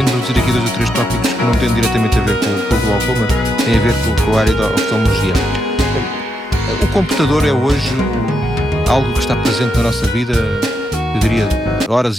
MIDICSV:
0, 0, Header, 1, 7, 480
1, 0, Start_track
1, 0, Key_signature, 5, "minor"
1, 0, Tempo, 587084
1, 1490, Time_signature, 4, 2, 24, 8
1, 9698, End_track
2, 0, Start_track
2, 0, Title_t, "String section"
2, 0, Program_c, 0, 48
2, 0, Note_on_c, 0, 73, 73
2, 0, Note_on_c, 0, 78, 70
2, 0, Note_on_c, 0, 82, 70
2, 0, Note_on_c, 0, 90, 86
2, 1222, Note_off_c, 0, 73, 0
2, 1240, Note_off_c, 0, 90, 0
2, 1254, Note_on_c, 0, 87, 90
2, 1259, Note_on_c, 0, 59, 81
2, 3389, Note_off_c, 0, 87, 0
2, 3391, Note_off_c, 0, 59, 0
2, 3411, Note_on_c, 0, 80, 87
2, 3414, Note_on_c, 0, 68, 79
2, 5300, Note_off_c, 0, 78, 0
2, 5301, Note_off_c, 0, 82, 0
2, 5310, Note_off_c, 0, 80, 0
2, 5312, Note_off_c, 0, 68, 0
2, 9698, End_track
3, 0, Start_track
3, 0, Title_t, "Horn section"
3, 0, Program_c, 1, 61
3, 173, Note_on_c, 1, 76, 89
3, 174, Note_on_c, 1, 70, 75
3, 174, Note_on_c, 1, 73, 76
3, 268, Note_off_c, 1, 76, 0
3, 269, Note_off_c, 1, 70, 0
3, 269, Note_off_c, 1, 73, 0
3, 295, Note_on_c, 1, 75, 89
3, 297, Note_on_c, 1, 68, 85
3, 299, Note_on_c, 1, 71, 82
3, 389, Note_off_c, 1, 75, 0
3, 391, Note_off_c, 1, 68, 0
3, 392, Note_off_c, 1, 71, 0
3, 652, Note_on_c, 1, 75, 81
3, 653, Note_on_c, 1, 68, 80
3, 654, Note_on_c, 1, 71, 71
3, 748, Note_off_c, 1, 68, 0
3, 748, Note_off_c, 1, 71, 0
3, 748, Note_off_c, 1, 75, 0
3, 769, Note_on_c, 1, 70, 80
3, 770, Note_on_c, 1, 66, 78
3, 773, Note_on_c, 1, 73, 88
3, 841, Note_off_c, 1, 70, 0
3, 842, Note_off_c, 1, 66, 0
3, 844, Note_off_c, 1, 73, 0
3, 9698, End_track
4, 0, Start_track
4, 0, Title_t, "Alto saxophone"
4, 0, Program_c, 2, 65
4, 0, Note_on_c, 2, 66, 86
4, 264, Note_off_c, 2, 66, 0
4, 1509, Note_on_c, 2, 66, 92
4, 1835, Note_off_c, 2, 66, 0
4, 1861, Note_on_c, 2, 70, 104
4, 2224, Note_on_c, 2, 71, 121
4, 2237, Note_off_c, 2, 70, 0
4, 2697, Note_off_c, 2, 71, 0
4, 2705, Note_on_c, 2, 71, 104
4, 3426, Note_on_c, 2, 68, 91
4, 3438, Note_off_c, 2, 71, 0
4, 3669, Note_on_c, 2, 70, 101
4, 3681, Note_off_c, 2, 68, 0
4, 4138, Note_off_c, 2, 70, 0
4, 4150, Note_on_c, 2, 70, 93
4, 4363, Note_off_c, 2, 70, 0
4, 4395, Note_on_c, 2, 68, 86
4, 5068, Note_off_c, 2, 68, 0
4, 6727, Note_on_c, 2, 67, 66
4, 6783, Note_on_c, 2, 68, 90
4, 6795, Note_off_c, 2, 67, 0
4, 7255, Note_off_c, 2, 68, 0
4, 7263, Note_on_c, 2, 68, 95
4, 7746, Note_on_c, 2, 70, 97
4, 7759, Note_off_c, 2, 68, 0
4, 8217, Note_off_c, 2, 70, 0
4, 8228, Note_on_c, 2, 71, 90
4, 8331, Note_off_c, 2, 71, 0
4, 8466, Note_on_c, 2, 70, 97
4, 8941, Note_on_c, 2, 66, 93
4, 8954, Note_off_c, 2, 70, 0
4, 9186, Note_on_c, 2, 63, 87
4, 9199, Note_off_c, 2, 66, 0
4, 9698, Note_off_c, 2, 63, 0
4, 9698, End_track
5, 0, Start_track
5, 0, Title_t, "Grand piano"
5, 0, Program_c, 3, 0
5, 0, Control_c, 3, 64, 127
5, 0, Note_on_c, 3, 54, 76
5, 0, Note_on_c, 3, 61, 68
5, 0, Note_on_c, 3, 64, 70
5, 0, Note_on_c, 3, 66, 80
5, 0, Note_on_c, 3, 70, 76
5, 130, Note_off_c, 3, 54, 0
5, 132, Note_off_c, 3, 61, 0
5, 132, Note_off_c, 3, 64, 0
5, 134, Note_off_c, 3, 70, 0
5, 292, Note_on_c, 3, 54, 85
5, 293, Note_on_c, 3, 61, 78
5, 296, Note_on_c, 3, 64, 76
5, 299, Note_on_c, 3, 70, 92
5, 662, Note_off_c, 3, 54, 0
5, 663, Note_off_c, 3, 61, 0
5, 664, Note_off_c, 3, 64, 0
5, 665, Note_off_c, 3, 70, 0
5, 771, Note_on_c, 3, 54, 87
5, 773, Note_on_c, 3, 61, 75
5, 777, Note_on_c, 3, 64, 76
5, 780, Note_on_c, 3, 70, 90
5, 1049, Note_off_c, 3, 54, 0
5, 1050, Note_off_c, 3, 61, 0
5, 1052, Note_off_c, 3, 64, 0
5, 1053, Note_off_c, 3, 70, 0
5, 1131, Note_on_c, 3, 54, 96
5, 1136, Note_on_c, 3, 61, 82
5, 1137, Note_on_c, 3, 64, 85
5, 1139, Note_on_c, 3, 70, 102
5, 1237, Note_off_c, 3, 54, 0
5, 1248, Note_off_c, 3, 70, 0
5, 1250, Note_on_c, 3, 54, 94
5, 1252, Note_on_c, 3, 59, 90
5, 1253, Note_off_c, 3, 61, 0
5, 1254, Note_off_c, 3, 64, 0
5, 1256, Note_on_c, 3, 63, 79
5, 1260, Control_c, 3, 64, 0
5, 1260, Note_on_c, 3, 70, 101
5, 1264, Note_off_c, 3, 66, 0
5, 1423, Control_c, 3, 64, 127
5, 2017, Note_off_c, 3, 54, 0
5, 2018, Note_off_c, 3, 59, 0
5, 2020, Note_off_c, 3, 63, 0
5, 2023, Note_off_c, 3, 70, 0
5, 2209, Note_on_c, 3, 54, 70
5, 2211, Note_on_c, 3, 59, 64
5, 2215, Note_on_c, 3, 63, 70
5, 2219, Note_on_c, 3, 71, 85
5, 2580, Note_off_c, 3, 54, 0
5, 2581, Note_off_c, 3, 59, 0
5, 2583, Note_off_c, 3, 63, 0
5, 2585, Note_off_c, 3, 71, 0
5, 2686, Note_on_c, 3, 54, 70
5, 2691, Note_on_c, 3, 59, 61
5, 2693, Note_on_c, 3, 63, 62
5, 2697, Note_on_c, 3, 68, 82
5, 2966, Note_off_c, 3, 54, 0
5, 2968, Note_off_c, 3, 59, 0
5, 2969, Note_off_c, 3, 63, 0
5, 2971, Note_off_c, 3, 68, 0
5, 3045, Note_on_c, 3, 54, 72
5, 3049, Note_on_c, 3, 59, 66
5, 3051, Note_on_c, 3, 63, 69
5, 3054, Note_on_c, 3, 82, 83
5, 3325, Note_off_c, 3, 54, 0
5, 3327, Note_off_c, 3, 59, 0
5, 3328, Note_off_c, 3, 63, 0
5, 3329, Note_off_c, 3, 82, 0
5, 3401, Note_on_c, 3, 56, 70
5, 3405, Note_on_c, 3, 59, 68
5, 3407, Note_on_c, 3, 66, 69
5, 3411, Note_on_c, 3, 70, 85
5, 3418, Control_c, 3, 64, 0
5, 3542, Control_c, 3, 64, 127
5, 3961, Note_off_c, 3, 56, 0
5, 3962, Note_off_c, 3, 59, 0
5, 3964, Note_off_c, 3, 66, 0
5, 3965, Note_off_c, 3, 70, 0
5, 4126, Note_on_c, 3, 56, 71
5, 4126, Note_on_c, 3, 59, 66
5, 4130, Note_on_c, 3, 66, 64
5, 4134, Note_on_c, 3, 70, 79
5, 4349, Note_off_c, 3, 56, 0
5, 4351, Note_off_c, 3, 59, 0
5, 4354, Note_off_c, 3, 66, 0
5, 4360, Note_off_c, 3, 70, 0
5, 4361, Note_on_c, 3, 56, 92
5, 4364, Note_on_c, 3, 59, 90
5, 4367, Note_on_c, 3, 66, 91
5, 4372, Note_on_c, 3, 70, 90
5, 4527, Note_off_c, 3, 56, 0
5, 4529, Note_off_c, 3, 59, 0
5, 4530, Note_off_c, 3, 66, 0
5, 4533, Note_off_c, 3, 70, 0
5, 4729, Note_on_c, 3, 56, 92
5, 4734, Note_on_c, 3, 59, 85
5, 4737, Note_on_c, 3, 66, 94
5, 4739, Note_on_c, 3, 68, 88
5, 4892, Note_off_c, 3, 56, 0
5, 4895, Note_off_c, 3, 59, 0
5, 4896, Note_off_c, 3, 66, 0
5, 4898, Note_off_c, 3, 68, 0
5, 5321, Note_on_c, 3, 56, 78
5, 5328, Note_on_c, 3, 59, 73
5, 5331, Note_on_c, 3, 66, 70
5, 5335, Note_on_c, 3, 70, 86
5, 5339, Control_c, 3, 64, 0
5, 5499, Control_c, 3, 64, 127
5, 5695, Note_off_c, 3, 56, 0
5, 5699, Note_off_c, 3, 59, 0
5, 5700, Note_off_c, 3, 66, 0
5, 5702, Note_off_c, 3, 70, 0
5, 5802, Note_on_c, 3, 56, 81
5, 5804, Note_on_c, 3, 59, 76
5, 5807, Note_on_c, 3, 66, 81
5, 5812, Note_on_c, 3, 70, 92
5, 5990, Note_off_c, 3, 56, 0
5, 5991, Note_off_c, 3, 59, 0
5, 5993, Note_off_c, 3, 66, 0
5, 5995, Note_off_c, 3, 70, 0
5, 6046, Note_on_c, 3, 56, 76
5, 6051, Note_on_c, 3, 59, 72
5, 6053, Note_on_c, 3, 66, 77
5, 6056, Note_on_c, 3, 70, 90
5, 6418, Note_off_c, 3, 56, 0
5, 6420, Note_off_c, 3, 59, 0
5, 6421, Note_off_c, 3, 66, 0
5, 6423, Note_off_c, 3, 70, 0
5, 6526, Note_on_c, 3, 56, 83
5, 6530, Note_on_c, 3, 59, 70
5, 6533, Note_on_c, 3, 66, 74
5, 6537, Note_on_c, 3, 70, 85
5, 6770, Note_off_c, 3, 66, 0
5, 6770, Note_on_c, 3, 80, 58
5, 6772, Note_off_c, 3, 70, 0
5, 6773, Note_on_c, 3, 71, 53
5, 6805, Note_off_c, 3, 56, 0
5, 6807, Note_off_c, 3, 59, 0
5, 6883, Note_off_c, 3, 80, 0
5, 6884, Note_off_c, 3, 71, 0
5, 6886, Note_on_c, 3, 78, 69
5, 6894, Note_on_c, 3, 70, 57
5, 7115, Note_off_c, 3, 78, 0
5, 7119, Note_off_c, 3, 70, 0
5, 7128, Note_on_c, 3, 75, 55
5, 7137, Note_on_c, 3, 66, 46
5, 7237, Note_off_c, 3, 66, 0
5, 7239, Note_on_c, 3, 56, 66
5, 7243, Note_on_c, 3, 59, 62
5, 7248, Note_on_c, 3, 70, 75
5, 7250, Note_on_c, 3, 66, 62
5, 7259, Control_c, 3, 64, 0
5, 7356, Note_off_c, 3, 75, 0
5, 7384, Control_c, 3, 64, 127
5, 7429, Note_off_c, 3, 56, 0
5, 7431, Note_off_c, 3, 59, 0
5, 7433, Note_off_c, 3, 70, 0
5, 7434, Note_off_c, 3, 66, 0
5, 7487, Note_on_c, 3, 56, 64
5, 7491, Note_on_c, 3, 59, 58
5, 7494, Note_on_c, 3, 66, 60
5, 7499, Note_on_c, 3, 70, 67
5, 7580, Note_off_c, 3, 56, 0
5, 7582, Note_off_c, 3, 59, 0
5, 7584, Note_off_c, 3, 66, 0
5, 7587, Note_off_c, 3, 70, 0
5, 7603, Note_on_c, 3, 56, 65
5, 7606, Note_on_c, 3, 59, 62
5, 7609, Note_on_c, 3, 66, 63
5, 7613, Note_on_c, 3, 70, 74
5, 8347, Note_off_c, 3, 56, 0
5, 8349, Note_off_c, 3, 59, 0
5, 8351, Note_off_c, 3, 66, 0
5, 8352, Note_off_c, 3, 70, 0
5, 9165, Note_on_c, 3, 54, 65
5, 9169, Note_on_c, 3, 60, 65
5, 9172, Note_on_c, 3, 52, 61
5, 9173, Note_on_c, 3, 68, 73
5, 9178, Control_c, 3, 64, 0
5, 9333, Control_c, 3, 64, 127
5, 9445, Note_off_c, 3, 54, 0
5, 9447, Note_off_c, 3, 60, 0
5, 9449, Note_off_c, 3, 52, 0
5, 9449, Note_off_c, 3, 68, 0
5, 9524, Note_on_c, 3, 54, 71
5, 9525, Note_on_c, 3, 60, 58
5, 9532, Note_on_c, 3, 52, 67
5, 9532, Note_on_c, 3, 66, 78
5, 9698, Note_off_c, 3, 52, 0
5, 9698, Note_off_c, 3, 54, 0
5, 9698, Note_off_c, 3, 60, 0
5, 9698, Note_off_c, 3, 66, 0
5, 9698, End_track
6, 0, Start_track
6, 0, Title_t, "Fingered electric bass"
6, 0, Program_c, 4, 33
6, 294, Note_on_c, 4, 32, 89
6, 462, Note_off_c, 4, 32, 0
6, 650, Note_on_c, 4, 34, 88
6, 735, Note_off_c, 4, 34, 0
6, 899, Note_on_c, 4, 34, 80
6, 980, Note_off_c, 4, 34, 0
6, 1255, Note_on_c, 4, 35, 93
6, 1591, Note_off_c, 4, 35, 0
6, 1739, Note_on_c, 4, 35, 102
6, 1904, Note_off_c, 4, 35, 0
6, 2213, Note_on_c, 4, 35, 84
6, 2450, Note_off_c, 4, 35, 0
6, 2450, Note_on_c, 4, 34, 87
6, 2618, Note_off_c, 4, 34, 0
6, 2696, Note_on_c, 4, 35, 85
6, 2862, Note_off_c, 4, 35, 0
6, 3055, Note_on_c, 4, 37, 79
6, 3137, Note_off_c, 4, 37, 0
6, 3174, Note_on_c, 4, 37, 89
6, 3295, Note_off_c, 4, 37, 0
6, 3295, Note_on_c, 4, 39, 89
6, 3377, Note_off_c, 4, 39, 0
6, 3413, Note_on_c, 4, 32, 104
6, 3580, Note_off_c, 4, 32, 0
6, 3655, Note_on_c, 4, 32, 96
6, 3821, Note_off_c, 4, 32, 0
6, 4134, Note_on_c, 4, 32, 93
6, 4301, Note_off_c, 4, 32, 0
6, 4374, Note_on_c, 4, 32, 99
6, 4535, Note_off_c, 4, 32, 0
6, 4730, Note_on_c, 4, 32, 98
6, 4892, Note_off_c, 4, 32, 0
6, 5332, Note_on_c, 4, 32, 104
6, 5499, Note_off_c, 4, 32, 0
6, 5575, Note_on_c, 4, 32, 91
6, 5741, Note_off_c, 4, 32, 0
6, 5925, Note_on_c, 4, 32, 84
6, 6010, Note_off_c, 4, 32, 0
6, 6053, Note_on_c, 4, 44, 89
6, 6220, Note_off_c, 4, 44, 0
6, 6291, Note_on_c, 4, 32, 87
6, 6459, Note_off_c, 4, 32, 0
6, 6529, Note_on_c, 4, 35, 85
6, 6698, Note_off_c, 4, 35, 0
6, 6887, Note_on_c, 4, 34, 78
6, 6972, Note_off_c, 4, 34, 0
6, 7013, Note_on_c, 4, 37, 76
6, 7095, Note_off_c, 4, 37, 0
6, 7128, Note_on_c, 4, 39, 85
6, 7212, Note_off_c, 4, 39, 0
6, 7248, Note_on_c, 4, 32, 97
6, 7417, Note_off_c, 4, 32, 0
6, 7609, Note_on_c, 4, 32, 92
6, 7693, Note_off_c, 4, 32, 0
6, 7968, Note_on_c, 4, 35, 81
6, 8221, Note_off_c, 4, 35, 0
6, 8448, Note_on_c, 4, 30, 80
6, 8617, Note_off_c, 4, 30, 0
6, 8926, Note_on_c, 4, 39, 83
6, 9096, Note_off_c, 4, 39, 0
6, 9168, Note_on_c, 4, 32, 89
6, 9337, Note_off_c, 4, 32, 0
6, 9529, Note_on_c, 4, 32, 94
6, 9613, Note_off_c, 4, 32, 0
6, 9698, End_track
7, 0, Start_track
7, 0, Title_t, "Drums"
7, 54, Note_on_c, 9, 42, 85
7, 56, Note_on_c, 9, 38, 120
7, 136, Note_off_c, 9, 42, 0
7, 137, Note_off_c, 9, 38, 0
7, 177, Note_on_c, 9, 38, 31
7, 178, Note_on_c, 9, 42, 35
7, 259, Note_off_c, 9, 38, 0
7, 260, Note_off_c, 9, 42, 0
7, 293, Note_on_c, 9, 46, 67
7, 294, Note_on_c, 9, 36, 74
7, 375, Note_off_c, 9, 46, 0
7, 376, Note_off_c, 9, 36, 0
7, 417, Note_on_c, 9, 42, 49
7, 499, Note_off_c, 9, 42, 0
7, 540, Note_on_c, 9, 42, 80
7, 622, Note_off_c, 9, 42, 0
7, 660, Note_on_c, 9, 42, 37
7, 742, Note_off_c, 9, 42, 0
7, 779, Note_on_c, 9, 42, 86
7, 860, Note_off_c, 9, 42, 0
7, 899, Note_on_c, 9, 42, 53
7, 981, Note_off_c, 9, 42, 0
7, 1011, Note_on_c, 9, 42, 92
7, 1017, Note_on_c, 9, 38, 125
7, 1093, Note_off_c, 9, 42, 0
7, 1099, Note_off_c, 9, 38, 0
7, 1254, Note_on_c, 9, 36, 113
7, 1254, Note_on_c, 9, 46, 73
7, 1336, Note_off_c, 9, 36, 0
7, 1336, Note_off_c, 9, 46, 0
7, 1375, Note_on_c, 9, 42, 77
7, 1457, Note_off_c, 9, 42, 0
7, 1494, Note_on_c, 9, 42, 119
7, 1576, Note_off_c, 9, 42, 0
7, 1612, Note_on_c, 9, 42, 34
7, 1694, Note_off_c, 9, 42, 0
7, 1732, Note_on_c, 9, 42, 78
7, 1737, Note_on_c, 9, 36, 92
7, 1814, Note_off_c, 9, 42, 0
7, 1818, Note_off_c, 9, 36, 0
7, 1856, Note_on_c, 9, 42, 51
7, 1938, Note_off_c, 9, 42, 0
7, 1978, Note_on_c, 9, 42, 80
7, 1979, Note_on_c, 9, 38, 118
7, 2060, Note_off_c, 9, 42, 0
7, 2061, Note_off_c, 9, 38, 0
7, 2099, Note_on_c, 9, 38, 32
7, 2100, Note_on_c, 9, 42, 35
7, 2181, Note_off_c, 9, 38, 0
7, 2182, Note_off_c, 9, 42, 0
7, 2213, Note_on_c, 9, 46, 67
7, 2214, Note_on_c, 9, 36, 81
7, 2295, Note_off_c, 9, 46, 0
7, 2296, Note_off_c, 9, 36, 0
7, 2332, Note_on_c, 9, 42, 50
7, 2414, Note_off_c, 9, 42, 0
7, 2454, Note_on_c, 9, 42, 79
7, 2535, Note_off_c, 9, 42, 0
7, 2577, Note_on_c, 9, 42, 34
7, 2659, Note_off_c, 9, 42, 0
7, 2693, Note_on_c, 9, 36, 86
7, 2694, Note_on_c, 9, 42, 83
7, 2775, Note_off_c, 9, 36, 0
7, 2776, Note_off_c, 9, 42, 0
7, 2821, Note_on_c, 9, 42, 54
7, 2903, Note_off_c, 9, 42, 0
7, 2930, Note_on_c, 9, 42, 86
7, 2936, Note_on_c, 9, 38, 127
7, 3012, Note_off_c, 9, 42, 0
7, 3018, Note_off_c, 9, 38, 0
7, 3055, Note_on_c, 9, 42, 38
7, 3056, Note_on_c, 9, 36, 105
7, 3137, Note_off_c, 9, 36, 0
7, 3137, Note_off_c, 9, 42, 0
7, 3177, Note_on_c, 9, 46, 81
7, 3259, Note_off_c, 9, 46, 0
7, 3298, Note_on_c, 9, 42, 75
7, 3380, Note_off_c, 9, 42, 0
7, 3415, Note_on_c, 9, 36, 106
7, 3418, Note_on_c, 9, 42, 114
7, 3496, Note_off_c, 9, 36, 0
7, 3499, Note_off_c, 9, 42, 0
7, 3535, Note_on_c, 9, 42, 35
7, 3537, Note_on_c, 9, 38, 33
7, 3617, Note_off_c, 9, 42, 0
7, 3619, Note_off_c, 9, 38, 0
7, 3652, Note_on_c, 9, 42, 74
7, 3655, Note_on_c, 9, 36, 93
7, 3734, Note_off_c, 9, 42, 0
7, 3737, Note_off_c, 9, 36, 0
7, 3778, Note_on_c, 9, 42, 47
7, 3859, Note_off_c, 9, 42, 0
7, 3899, Note_on_c, 9, 42, 82
7, 3900, Note_on_c, 9, 38, 106
7, 3980, Note_off_c, 9, 42, 0
7, 3982, Note_off_c, 9, 38, 0
7, 4016, Note_on_c, 9, 38, 31
7, 4097, Note_off_c, 9, 38, 0
7, 4132, Note_on_c, 9, 46, 69
7, 4133, Note_on_c, 9, 36, 81
7, 4214, Note_off_c, 9, 46, 0
7, 4215, Note_off_c, 9, 36, 0
7, 4255, Note_on_c, 9, 42, 50
7, 4337, Note_off_c, 9, 42, 0
7, 4373, Note_on_c, 9, 36, 98
7, 4377, Note_on_c, 9, 49, 79
7, 4378, Note_on_c, 9, 38, 99
7, 4455, Note_off_c, 9, 36, 0
7, 4458, Note_off_c, 9, 49, 0
7, 4460, Note_off_c, 9, 38, 0
7, 4732, Note_on_c, 9, 36, 106
7, 4735, Note_on_c, 9, 49, 81
7, 4736, Note_on_c, 9, 38, 100
7, 4814, Note_off_c, 9, 36, 0
7, 4816, Note_off_c, 9, 49, 0
7, 4818, Note_off_c, 9, 38, 0
7, 5333, Note_on_c, 9, 36, 105
7, 5334, Note_on_c, 9, 49, 91
7, 5414, Note_off_c, 9, 36, 0
7, 5415, Note_off_c, 9, 49, 0
7, 5569, Note_on_c, 9, 42, 64
7, 5574, Note_on_c, 9, 36, 85
7, 5651, Note_off_c, 9, 42, 0
7, 5656, Note_off_c, 9, 36, 0
7, 5812, Note_on_c, 9, 42, 83
7, 5813, Note_on_c, 9, 38, 104
7, 5893, Note_off_c, 9, 42, 0
7, 5894, Note_off_c, 9, 38, 0
7, 6048, Note_on_c, 9, 42, 59
7, 6051, Note_on_c, 9, 36, 74
7, 6129, Note_off_c, 9, 42, 0
7, 6133, Note_off_c, 9, 36, 0
7, 6292, Note_on_c, 9, 36, 89
7, 6294, Note_on_c, 9, 38, 51
7, 6374, Note_off_c, 9, 36, 0
7, 6376, Note_off_c, 9, 38, 0
7, 6416, Note_on_c, 9, 38, 50
7, 6498, Note_off_c, 9, 38, 0
7, 6534, Note_on_c, 9, 48, 70
7, 6616, Note_off_c, 9, 48, 0
7, 6650, Note_on_c, 9, 48, 61
7, 6732, Note_off_c, 9, 48, 0
7, 6772, Note_on_c, 9, 47, 77
7, 6854, Note_off_c, 9, 47, 0
7, 7008, Note_on_c, 9, 43, 93
7, 7090, Note_off_c, 9, 43, 0
7, 7128, Note_on_c, 9, 43, 86
7, 7210, Note_off_c, 9, 43, 0
7, 7245, Note_on_c, 9, 42, 102
7, 7248, Note_on_c, 9, 36, 102
7, 7326, Note_off_c, 9, 42, 0
7, 7330, Note_off_c, 9, 36, 0
7, 7484, Note_on_c, 9, 42, 68
7, 7490, Note_on_c, 9, 36, 85
7, 7566, Note_off_c, 9, 42, 0
7, 7572, Note_off_c, 9, 36, 0
7, 7726, Note_on_c, 9, 42, 75
7, 7727, Note_on_c, 9, 38, 112
7, 7808, Note_off_c, 9, 42, 0
7, 7809, Note_off_c, 9, 38, 0
7, 7846, Note_on_c, 9, 38, 30
7, 7928, Note_off_c, 9, 38, 0
7, 7963, Note_on_c, 9, 46, 62
7, 7968, Note_on_c, 9, 36, 68
7, 8045, Note_off_c, 9, 46, 0
7, 8049, Note_off_c, 9, 36, 0
7, 8208, Note_on_c, 9, 42, 70
7, 8209, Note_on_c, 9, 36, 80
7, 8290, Note_off_c, 9, 36, 0
7, 8290, Note_off_c, 9, 42, 0
7, 8449, Note_on_c, 9, 36, 80
7, 8452, Note_on_c, 9, 42, 79
7, 8531, Note_off_c, 9, 36, 0
7, 8534, Note_off_c, 9, 42, 0
7, 8684, Note_on_c, 9, 42, 82
7, 8690, Note_on_c, 9, 38, 107
7, 8766, Note_off_c, 9, 42, 0
7, 8772, Note_off_c, 9, 38, 0
7, 8928, Note_on_c, 9, 42, 74
7, 9010, Note_off_c, 9, 42, 0
7, 9167, Note_on_c, 9, 42, 96
7, 9169, Note_on_c, 9, 36, 99
7, 9249, Note_off_c, 9, 42, 0
7, 9251, Note_off_c, 9, 36, 0
7, 9288, Note_on_c, 9, 38, 31
7, 9369, Note_off_c, 9, 38, 0
7, 9404, Note_on_c, 9, 42, 71
7, 9411, Note_on_c, 9, 36, 90
7, 9485, Note_off_c, 9, 42, 0
7, 9493, Note_off_c, 9, 36, 0
7, 9650, Note_on_c, 9, 42, 71
7, 9651, Note_on_c, 9, 38, 108
7, 9698, Note_off_c, 9, 38, 0
7, 9698, Note_off_c, 9, 42, 0
7, 9698, End_track
0, 0, End_of_file